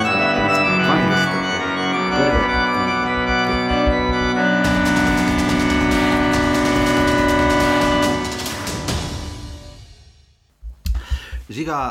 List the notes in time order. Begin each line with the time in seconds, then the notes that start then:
0.04 G1 G2 E6
0.18 B3 E5 E6
0.33 B4
0.48 E5 E6
0.63 F#1 F#2 D6
0.78 B3 F#5 D6
0.94 B4
1.09 F#5 D6
1.26 F#1 F#2 C#6
1.42 C#4 F#5 C#6
1.59 A#4
1.76 F#5 C#6
1.92 B1 B2 D6
2.11 D4 F#5 D6
2.29 B4
2.48 F#5 D6
2.67 D6
2.86 F#5 D6
3.06 B4
3.26 F#5 D6
3.47 D6
3.67 D4 F#5 D6
3.90 B4
4.12 F#5 D6
4.34 B1 F#2 F#3 B3 D4 F#4